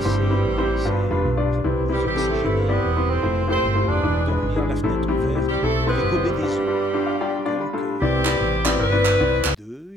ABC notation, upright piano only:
X:1
M:4/4
L:1/16
Q:"Swing" 1/4=151
K:C
V:1 name="Upright piano"
[G,CEc] z [G,CEB]2 z [G,CEc]2 z [G,DFB] z [G,DFB]2 z [G,DFd]2 z | [G,CEB] z [G,CEB]2 z [G,CEA]2 z [G,CEB] z [G,CEd]2 z [G,CEc]2 z | [A,EFc] z [A,EFG]2 z [A,EFG]2 z [^G,DEB] z [G,DEB]2 z [G,DE^G]2 z | [G,CEA] z [G,CEG]2 z [G,CEG]2 z [G,CEA] z [G,CEc]2 z [G,CEc]2 z |
[G,DFB] z [G,DFB]2 z [G,DFG]2 z [G,DFd] z [G,DFd]2 z [G,DFA]2 z | [CEBd] z [CEBd]3 z [CEBd]2 z [CEBd]2 z [CEBd]3 z |]
V:2 name="Upright piano" clef=bass
G,,6 z2 G,,6 z2 | C,6 z8 z2 | z8 E,6 z2 | A,,6 z8 z2 |
G,,6 f2 g4 b4 | C,6 z8 z2 |]